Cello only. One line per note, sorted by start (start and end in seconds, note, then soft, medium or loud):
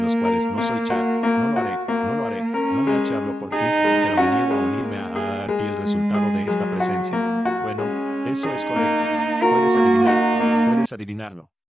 0.00 0.54 A#3 medium
0.57 1.52 A#3 medium
1.88 2.55 A#3 medium
2.53 3.19 C#4 medium
3.52 4.19 D#4 loud
4.18 4.84 C#4 medium
4.83 5.49 A#3 medium
5.83 6.50 G#3 medium
6.48 7.46 F#3 medium
7.80 8.47 C#4 medium
8.45 9.45 D#4 medium
9.43 10.09 F#4 medium
10.08 10.75 D#4 medium
10.74 10.86 C#4 medium